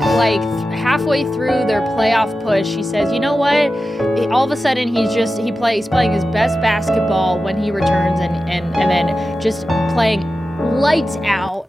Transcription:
0.02 A2 C#5 A5
0.52 E3
0.99 A3
1.48 C#4 F#5
1.73 G#5
1.98 A3 F#5
2.48 E3
3.00 C#4 E5
3.51 A3 B4
3.99 A2 G#4 C#5
4.96 G#3 A3 C#4 E5
5.92 E2 C#5 F#5
6.41 E5
6.86 G#3 A3 C#4 E5
7.80 E2 C#5 G#5
8.75 G#3 A3 C#4 G#5
9.69 E2 C#5 A5
10.59 G#3 A3 C#4

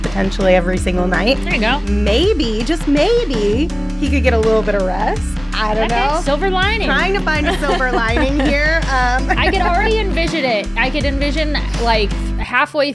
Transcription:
Already playing: E1 G3 D4 E4
0.04 snare, ride
0.24 snare
0.40 G3 D4 E4, snare, ride
0.77 kick, ride
0.96 G3 D4 G4
1.14 ride
1.34 E1, snare
1.51 snare, open hi-hat
1.71 snare
1.87 B1, ride
2.07 snare, open hi-hat
2.23 D1, kick, ride
2.44 snare
2.60 snare, ride
2.81 snare
2.97 snare, open hi-hat
3.17 snare
3.33 F#3 C4 D4, snare, open hi-hat
3.53 kick
3.69 F#3 C4 D4, ride
3.90 ride
4.06 D2, ride
4.27 snare
4.43 D1, snare, ride
4.63 snare
4.80 ride
5.00 snare
5.16 kick, ride
5.37 snare
5.52 ride
5.73 snare
5.89 snare, ride
6.10 snare
6.26 F#3 C4 D4, snare, ride
6.62 kick, ride
6.82 F#3 C4 F#4
6.99 D1, ride
7.19 snare
7.35 kick, ride
7.56 snare
7.71 ride
8.09 G1, kick, ride
8.29 snare
8.45 snare, ride
8.66 snare
8.82 snare, open hi-hat
9.02 snare
9.19 G3 B3 E4, ride
9.38 kick
9.54 G3 B3 E4, ride
9.74 ride
9.91 ride
10.11 snare
10.27 snare, ride
10.48 snare
10.64 D1, ride
10.84 snare
11.01 G1, kick, ride
11.21 snare
11.37 ride
11.58 snare
11.74 snare, ride
11.94 snare
12.11 G3 B3 E4, snare, ride

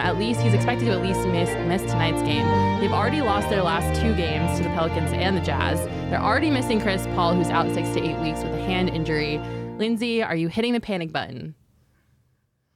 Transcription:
Already playing: A1 A2 A4
0.09 F3 A4 D#5
0.33 A#1 A#2 D3 A#4 D5 F5
0.58 F3 F4 A#4 D5
0.83 A#1 A#2 D3 A#4 C5 F5
1.09 F3 F4 A#4 D5
1.31 A#1 A#2 D3 A4 A#4 F5
1.47 G4
1.56 F3 F4 D5
1.79 A#1 A#2 D3 D4 A#4 F5
2.04 F3 F4 D5
2.29 G1 G2 A#3 A#4 G5
2.53 G3 G4 D5
2.77 G1 G2 A#3 A4 A#4 G5
3.02 G3 G4 D5
3.26 D#2 D#3 F4 C5 G5
3.41 D#4
3.52 G3 G4 D#5
3.66 F4
3.77 D#2 D#3 G4 C5 G5
4.02 G3 G4 D#5
4.27 F1 F2 D3 D4 A#4 F5
4.53 F3 F4 D5
4.78 F1 F2 D3 D4 A#4 F5
5.05 F3 F4 D5
5.20 C4
5.30 F1 F2 D#3 D4 A4 F5
5.59 F3 C5 D#5
5.86 F1 F2 D#3 C4 A4 F5
6.14 F3 C5 D#5
6.42 A#1 A#2 F3 D4 A#4 F5

